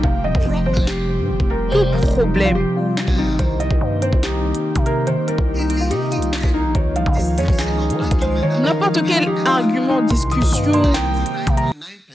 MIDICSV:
0, 0, Header, 1, 6, 480
1, 0, Start_track
1, 0, Tempo, 419580
1, 40, Time_signature, 4, 2, 24, 8
1, 13407, End_track
2, 0, Start_track
2, 0, Title_t, "Grand piano"
2, 0, Program_c, 0, 0
2, 46, Note_on_c, 0, 77, 79
2, 267, Note_off_c, 0, 77, 0
2, 279, Note_on_c, 0, 75, 82
2, 731, Note_off_c, 0, 75, 0
2, 759, Note_on_c, 0, 72, 79
2, 983, Note_off_c, 0, 72, 0
2, 998, Note_on_c, 0, 67, 90
2, 1676, Note_off_c, 0, 67, 0
2, 1721, Note_on_c, 0, 70, 78
2, 1945, Note_off_c, 0, 70, 0
2, 1964, Note_on_c, 0, 72, 87
2, 2186, Note_off_c, 0, 72, 0
2, 2201, Note_on_c, 0, 70, 73
2, 2539, Note_off_c, 0, 70, 0
2, 2562, Note_on_c, 0, 63, 76
2, 2785, Note_off_c, 0, 63, 0
2, 2801, Note_on_c, 0, 65, 85
2, 2913, Note_off_c, 0, 65, 0
2, 2918, Note_on_c, 0, 67, 89
2, 3143, Note_off_c, 0, 67, 0
2, 3159, Note_on_c, 0, 65, 67
2, 3610, Note_off_c, 0, 65, 0
2, 3640, Note_on_c, 0, 63, 90
2, 3864, Note_off_c, 0, 63, 0
2, 3880, Note_on_c, 0, 72, 77
2, 4104, Note_off_c, 0, 72, 0
2, 4117, Note_on_c, 0, 75, 83
2, 4570, Note_off_c, 0, 75, 0
2, 4601, Note_on_c, 0, 72, 85
2, 4824, Note_off_c, 0, 72, 0
2, 4840, Note_on_c, 0, 67, 84
2, 5517, Note_off_c, 0, 67, 0
2, 5558, Note_on_c, 0, 70, 84
2, 5783, Note_off_c, 0, 70, 0
2, 5799, Note_on_c, 0, 72, 89
2, 6024, Note_off_c, 0, 72, 0
2, 6036, Note_on_c, 0, 70, 79
2, 6376, Note_off_c, 0, 70, 0
2, 6400, Note_on_c, 0, 63, 84
2, 6624, Note_off_c, 0, 63, 0
2, 6639, Note_on_c, 0, 65, 83
2, 6752, Note_off_c, 0, 65, 0
2, 6754, Note_on_c, 0, 67, 87
2, 6981, Note_off_c, 0, 67, 0
2, 6995, Note_on_c, 0, 65, 72
2, 7448, Note_off_c, 0, 65, 0
2, 7482, Note_on_c, 0, 63, 89
2, 7705, Note_off_c, 0, 63, 0
2, 7720, Note_on_c, 0, 73, 71
2, 7944, Note_off_c, 0, 73, 0
2, 7962, Note_on_c, 0, 77, 81
2, 8412, Note_off_c, 0, 77, 0
2, 8446, Note_on_c, 0, 73, 90
2, 8667, Note_off_c, 0, 73, 0
2, 8677, Note_on_c, 0, 68, 84
2, 9355, Note_off_c, 0, 68, 0
2, 9400, Note_on_c, 0, 72, 83
2, 9624, Note_off_c, 0, 72, 0
2, 9638, Note_on_c, 0, 73, 86
2, 9863, Note_off_c, 0, 73, 0
2, 9878, Note_on_c, 0, 70, 80
2, 10217, Note_off_c, 0, 70, 0
2, 10236, Note_on_c, 0, 63, 84
2, 10462, Note_off_c, 0, 63, 0
2, 10477, Note_on_c, 0, 65, 90
2, 10590, Note_off_c, 0, 65, 0
2, 10598, Note_on_c, 0, 67, 86
2, 10823, Note_off_c, 0, 67, 0
2, 10835, Note_on_c, 0, 65, 76
2, 11288, Note_off_c, 0, 65, 0
2, 11319, Note_on_c, 0, 63, 89
2, 11544, Note_off_c, 0, 63, 0
2, 11565, Note_on_c, 0, 84, 85
2, 11787, Note_off_c, 0, 84, 0
2, 11801, Note_on_c, 0, 87, 90
2, 12252, Note_off_c, 0, 87, 0
2, 12286, Note_on_c, 0, 84, 86
2, 12507, Note_off_c, 0, 84, 0
2, 12516, Note_on_c, 0, 79, 98
2, 13194, Note_off_c, 0, 79, 0
2, 13239, Note_on_c, 0, 82, 92
2, 13407, Note_off_c, 0, 82, 0
2, 13407, End_track
3, 0, Start_track
3, 0, Title_t, "Analog synth pad"
3, 0, Program_c, 1, 89
3, 0, Note_on_c, 1, 60, 74
3, 0, Note_on_c, 1, 67, 93
3, 40, Note_on_c, 1, 55, 76
3, 41, Note_on_c, 1, 53, 81
3, 3833, Note_off_c, 1, 67, 0
3, 3841, Note_off_c, 1, 55, 0
3, 3842, Note_off_c, 1, 53, 0
3, 3881, Note_on_c, 1, 51, 82
3, 3881, Note_on_c, 1, 58, 76
3, 3881, Note_on_c, 1, 67, 87
3, 7674, Note_off_c, 1, 60, 0
3, 7682, Note_off_c, 1, 58, 0
3, 7682, Note_off_c, 1, 67, 0
3, 7721, Note_on_c, 1, 65, 93
3, 7722, Note_on_c, 1, 61, 75
3, 7723, Note_on_c, 1, 56, 78
3, 11515, Note_off_c, 1, 51, 0
3, 11522, Note_off_c, 1, 61, 0
3, 11522, Note_off_c, 1, 65, 0
3, 11523, Note_off_c, 1, 56, 0
3, 11560, Note_on_c, 1, 51, 85
3, 11560, Note_on_c, 1, 58, 76
3, 11560, Note_on_c, 1, 60, 73
3, 11560, Note_on_c, 1, 67, 92
3, 13407, Note_off_c, 1, 51, 0
3, 13407, Note_off_c, 1, 58, 0
3, 13407, Note_off_c, 1, 60, 0
3, 13407, Note_off_c, 1, 67, 0
3, 13407, End_track
4, 0, Start_track
4, 0, Title_t, "Harp"
4, 0, Program_c, 2, 46
4, 0, Note_on_c, 2, 58, 83
4, 0, Note_on_c, 2, 60, 91
4, 37, Note_on_c, 2, 48, 89
4, 276, Note_on_c, 2, 53, 77
4, 747, Note_off_c, 2, 60, 0
4, 752, Note_on_c, 2, 60, 79
4, 1000, Note_on_c, 2, 72, 98
4, 1715, Note_on_c, 2, 55, 77
4, 1953, Note_off_c, 2, 48, 0
4, 1967, Note_on_c, 2, 48, 97
4, 2017, Note_off_c, 2, 53, 0
4, 2198, Note_on_c, 2, 53, 82
4, 2516, Note_off_c, 2, 58, 0
4, 2674, Note_off_c, 2, 60, 0
4, 2678, Note_on_c, 2, 60, 84
4, 2911, Note_off_c, 2, 72, 0
4, 2916, Note_on_c, 2, 72, 91
4, 3630, Note_off_c, 2, 55, 0
4, 3644, Note_on_c, 2, 55, 81
4, 3885, Note_on_c, 2, 51, 91
4, 3937, Note_off_c, 2, 48, 0
4, 3937, Note_off_c, 2, 53, 0
4, 3937, Note_off_c, 2, 55, 0
4, 4118, Note_on_c, 2, 55, 82
4, 4593, Note_off_c, 2, 60, 0
4, 4597, Note_on_c, 2, 60, 83
4, 4836, Note_on_c, 2, 63, 99
4, 5180, Note_off_c, 2, 72, 0
4, 5564, Note_on_c, 2, 58, 83
4, 5787, Note_off_c, 2, 51, 0
4, 5800, Note_on_c, 2, 51, 92
4, 5857, Note_off_c, 2, 55, 0
4, 6043, Note_on_c, 2, 55, 77
4, 6513, Note_off_c, 2, 60, 0
4, 6518, Note_on_c, 2, 60, 94
4, 6755, Note_off_c, 2, 63, 0
4, 6759, Note_on_c, 2, 63, 95
4, 7471, Note_off_c, 2, 58, 0
4, 7476, Note_on_c, 2, 58, 82
4, 7710, Note_off_c, 2, 51, 0
4, 7724, Note_on_c, 2, 51, 89
4, 7777, Note_off_c, 2, 55, 0
4, 7965, Note_on_c, 2, 53, 80
4, 8446, Note_on_c, 2, 61, 81
4, 8515, Note_off_c, 2, 60, 0
4, 8672, Note_off_c, 2, 63, 0
4, 8676, Note_on_c, 2, 63, 91
4, 9400, Note_on_c, 2, 56, 82
4, 9625, Note_off_c, 2, 51, 0
4, 9639, Note_on_c, 2, 51, 93
4, 9697, Note_off_c, 2, 53, 0
4, 9697, Note_off_c, 2, 56, 0
4, 9881, Note_on_c, 2, 53, 80
4, 10360, Note_off_c, 2, 61, 0
4, 10365, Note_on_c, 2, 61, 89
4, 10596, Note_off_c, 2, 63, 0
4, 10601, Note_on_c, 2, 63, 95
4, 11154, Note_off_c, 2, 58, 0
4, 11320, Note_on_c, 2, 56, 83
4, 11561, Note_on_c, 2, 48, 101
4, 11617, Note_off_c, 2, 51, 0
4, 11617, Note_off_c, 2, 53, 0
4, 11617, Note_off_c, 2, 56, 0
4, 11630, Note_off_c, 2, 61, 0
4, 11798, Note_on_c, 2, 51, 79
4, 11857, Note_off_c, 2, 48, 0
4, 12276, Note_on_c, 2, 58, 91
4, 12517, Note_on_c, 2, 60, 105
4, 13241, Note_on_c, 2, 55, 84
4, 13407, Note_off_c, 2, 51, 0
4, 13407, Note_off_c, 2, 55, 0
4, 13407, Note_off_c, 2, 58, 0
4, 13407, Note_off_c, 2, 60, 0
4, 13407, Note_off_c, 2, 63, 0
4, 13407, End_track
5, 0, Start_track
5, 0, Title_t, "808-style bass"
5, 0, Program_c, 3, 38
5, 40, Note_on_c, 3, 29, 103
5, 280, Note_on_c, 3, 27, 103
5, 297, Note_off_c, 3, 29, 0
5, 394, Note_off_c, 3, 27, 0
5, 399, Note_on_c, 3, 41, 106
5, 514, Note_off_c, 3, 41, 0
5, 519, Note_on_c, 3, 29, 106
5, 759, Note_on_c, 3, 32, 101
5, 776, Note_off_c, 3, 29, 0
5, 873, Note_off_c, 3, 32, 0
5, 880, Note_on_c, 3, 29, 110
5, 1359, Note_on_c, 3, 44, 98
5, 1376, Note_off_c, 3, 29, 0
5, 1479, Note_on_c, 3, 29, 96
5, 1497, Note_off_c, 3, 44, 0
5, 1594, Note_off_c, 3, 29, 0
5, 1600, Note_on_c, 3, 29, 99
5, 2291, Note_off_c, 3, 29, 0
5, 2319, Note_on_c, 3, 29, 110
5, 2681, Note_on_c, 3, 36, 97
5, 2698, Note_off_c, 3, 29, 0
5, 2861, Note_on_c, 3, 29, 101
5, 2878, Note_off_c, 3, 36, 0
5, 3031, Note_off_c, 3, 29, 0
5, 3521, Note_on_c, 3, 32, 97
5, 3866, Note_off_c, 3, 32, 0
5, 3881, Note_on_c, 3, 36, 108
5, 4226, Note_off_c, 3, 36, 0
5, 4239, Note_on_c, 3, 36, 107
5, 4355, Note_off_c, 3, 36, 0
5, 4360, Note_on_c, 3, 43, 104
5, 4706, Note_off_c, 3, 43, 0
5, 4720, Note_on_c, 3, 36, 104
5, 5181, Note_off_c, 3, 36, 0
5, 5441, Note_on_c, 3, 48, 99
5, 5901, Note_off_c, 3, 48, 0
5, 6159, Note_on_c, 3, 36, 109
5, 6760, Note_on_c, 3, 48, 98
5, 6777, Note_off_c, 3, 36, 0
5, 7060, Note_on_c, 3, 36, 100
5, 7077, Note_off_c, 3, 48, 0
5, 7345, Note_off_c, 3, 36, 0
5, 7361, Note_on_c, 3, 36, 101
5, 7599, Note_on_c, 3, 34, 98
5, 7616, Note_off_c, 3, 36, 0
5, 7713, Note_off_c, 3, 34, 0
5, 7721, Note_on_c, 3, 37, 108
5, 7960, Note_on_c, 3, 36, 99
5, 7977, Note_off_c, 3, 37, 0
5, 8074, Note_off_c, 3, 36, 0
5, 8079, Note_on_c, 3, 49, 103
5, 8195, Note_off_c, 3, 49, 0
5, 8200, Note_on_c, 3, 37, 106
5, 8440, Note_on_c, 3, 41, 101
5, 8457, Note_off_c, 3, 37, 0
5, 8554, Note_off_c, 3, 41, 0
5, 8560, Note_on_c, 3, 37, 104
5, 9040, Note_on_c, 3, 53, 101
5, 9057, Note_off_c, 3, 37, 0
5, 9160, Note_on_c, 3, 37, 96
5, 9177, Note_off_c, 3, 53, 0
5, 9274, Note_off_c, 3, 37, 0
5, 9280, Note_on_c, 3, 37, 94
5, 9626, Note_off_c, 3, 37, 0
5, 11560, Note_on_c, 3, 36, 113
5, 11906, Note_off_c, 3, 36, 0
5, 11919, Note_on_c, 3, 36, 104
5, 12035, Note_off_c, 3, 36, 0
5, 12040, Note_on_c, 3, 43, 112
5, 12385, Note_off_c, 3, 43, 0
5, 12400, Note_on_c, 3, 36, 108
5, 12861, Note_off_c, 3, 36, 0
5, 13121, Note_on_c, 3, 48, 100
5, 13407, Note_off_c, 3, 48, 0
5, 13407, End_track
6, 0, Start_track
6, 0, Title_t, "Drums"
6, 40, Note_on_c, 9, 36, 116
6, 154, Note_off_c, 9, 36, 0
6, 399, Note_on_c, 9, 36, 102
6, 513, Note_off_c, 9, 36, 0
6, 880, Note_on_c, 9, 36, 105
6, 994, Note_off_c, 9, 36, 0
6, 999, Note_on_c, 9, 38, 125
6, 1010, Note_on_c, 9, 39, 97
6, 1113, Note_off_c, 9, 38, 0
6, 1124, Note_off_c, 9, 39, 0
6, 1601, Note_on_c, 9, 36, 103
6, 1715, Note_off_c, 9, 36, 0
6, 2319, Note_on_c, 9, 36, 95
6, 2434, Note_off_c, 9, 36, 0
6, 3401, Note_on_c, 9, 38, 125
6, 3412, Note_on_c, 9, 39, 98
6, 3515, Note_off_c, 9, 38, 0
6, 3521, Note_on_c, 9, 36, 102
6, 3527, Note_off_c, 9, 39, 0
6, 3636, Note_off_c, 9, 36, 0
6, 3880, Note_on_c, 9, 36, 113
6, 3880, Note_on_c, 9, 42, 70
6, 3994, Note_off_c, 9, 42, 0
6, 3995, Note_off_c, 9, 36, 0
6, 4121, Note_on_c, 9, 42, 74
6, 4235, Note_off_c, 9, 42, 0
6, 4239, Note_on_c, 9, 36, 100
6, 4354, Note_off_c, 9, 36, 0
6, 4601, Note_on_c, 9, 42, 90
6, 4715, Note_off_c, 9, 42, 0
6, 4720, Note_on_c, 9, 36, 103
6, 4835, Note_off_c, 9, 36, 0
6, 4840, Note_on_c, 9, 38, 123
6, 4841, Note_on_c, 9, 42, 82
6, 4851, Note_on_c, 9, 39, 96
6, 4954, Note_off_c, 9, 38, 0
6, 4955, Note_off_c, 9, 42, 0
6, 4966, Note_off_c, 9, 39, 0
6, 5200, Note_on_c, 9, 42, 80
6, 5315, Note_off_c, 9, 42, 0
6, 5440, Note_on_c, 9, 42, 81
6, 5441, Note_on_c, 9, 36, 99
6, 5554, Note_off_c, 9, 42, 0
6, 5555, Note_off_c, 9, 36, 0
6, 5561, Note_on_c, 9, 42, 82
6, 5675, Note_off_c, 9, 42, 0
6, 5800, Note_on_c, 9, 42, 71
6, 5915, Note_off_c, 9, 42, 0
6, 6040, Note_on_c, 9, 42, 78
6, 6154, Note_off_c, 9, 42, 0
6, 6159, Note_on_c, 9, 36, 98
6, 6273, Note_off_c, 9, 36, 0
6, 6520, Note_on_c, 9, 42, 87
6, 6634, Note_off_c, 9, 42, 0
6, 6760, Note_on_c, 9, 42, 84
6, 6875, Note_off_c, 9, 42, 0
6, 7000, Note_on_c, 9, 42, 71
6, 7115, Note_off_c, 9, 42, 0
6, 7120, Note_on_c, 9, 42, 82
6, 7235, Note_off_c, 9, 42, 0
6, 7240, Note_on_c, 9, 38, 122
6, 7252, Note_on_c, 9, 39, 101
6, 7355, Note_off_c, 9, 38, 0
6, 7361, Note_on_c, 9, 36, 100
6, 7366, Note_off_c, 9, 39, 0
6, 7475, Note_off_c, 9, 36, 0
6, 7721, Note_on_c, 9, 36, 115
6, 7721, Note_on_c, 9, 42, 71
6, 7835, Note_off_c, 9, 36, 0
6, 7835, Note_off_c, 9, 42, 0
6, 7960, Note_on_c, 9, 42, 76
6, 8075, Note_off_c, 9, 42, 0
6, 8079, Note_on_c, 9, 36, 96
6, 8194, Note_off_c, 9, 36, 0
6, 8440, Note_on_c, 9, 42, 85
6, 8555, Note_off_c, 9, 42, 0
6, 8560, Note_on_c, 9, 36, 108
6, 8674, Note_off_c, 9, 36, 0
6, 8679, Note_on_c, 9, 38, 117
6, 8679, Note_on_c, 9, 42, 81
6, 8690, Note_on_c, 9, 39, 96
6, 8793, Note_off_c, 9, 38, 0
6, 8794, Note_off_c, 9, 42, 0
6, 8804, Note_off_c, 9, 39, 0
6, 9039, Note_on_c, 9, 42, 80
6, 9154, Note_off_c, 9, 42, 0
6, 9280, Note_on_c, 9, 42, 80
6, 9281, Note_on_c, 9, 36, 99
6, 9394, Note_off_c, 9, 42, 0
6, 9395, Note_off_c, 9, 36, 0
6, 9400, Note_on_c, 9, 42, 83
6, 9514, Note_off_c, 9, 42, 0
6, 11560, Note_on_c, 9, 36, 116
6, 11560, Note_on_c, 9, 42, 73
6, 11674, Note_off_c, 9, 36, 0
6, 11674, Note_off_c, 9, 42, 0
6, 11800, Note_on_c, 9, 42, 83
6, 11915, Note_off_c, 9, 42, 0
6, 11919, Note_on_c, 9, 36, 102
6, 12033, Note_off_c, 9, 36, 0
6, 12280, Note_on_c, 9, 42, 91
6, 12395, Note_off_c, 9, 42, 0
6, 12400, Note_on_c, 9, 36, 111
6, 12514, Note_off_c, 9, 36, 0
6, 12519, Note_on_c, 9, 38, 124
6, 12520, Note_on_c, 9, 42, 85
6, 12531, Note_on_c, 9, 39, 99
6, 12634, Note_off_c, 9, 38, 0
6, 12635, Note_off_c, 9, 42, 0
6, 12645, Note_off_c, 9, 39, 0
6, 12881, Note_on_c, 9, 42, 83
6, 12995, Note_off_c, 9, 42, 0
6, 13121, Note_on_c, 9, 36, 100
6, 13121, Note_on_c, 9, 42, 82
6, 13235, Note_off_c, 9, 36, 0
6, 13236, Note_off_c, 9, 42, 0
6, 13241, Note_on_c, 9, 42, 84
6, 13355, Note_off_c, 9, 42, 0
6, 13407, End_track
0, 0, End_of_file